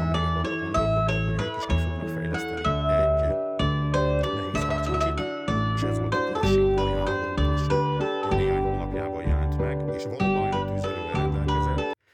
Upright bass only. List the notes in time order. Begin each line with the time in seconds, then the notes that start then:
Already playing: E2
0.76 A1
1.70 E2
2.66 D2
3.60 D2
4.54 D2
5.48 A1
6.43 G1
7.37 D2
8.31 G1
9.26 D2
10.21 G1
11.14 D2